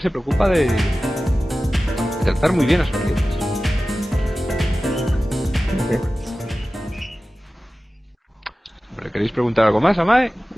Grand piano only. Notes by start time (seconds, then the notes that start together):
0.31 A3 F4 G4 C5 E5
1.02 A#3 D4 E4 G4 C5
1.97 A#3 D4 F4 C5 A5
2.92 A#3 D#4 F4 G#4 C5
4.12 A3 F4 G4 C5 E5
4.83 A#3 D4 E4 G4 C5
5.78 A#3 D4 F4 C5 A5
6.73 A#3 D#4 F4 G#4 C5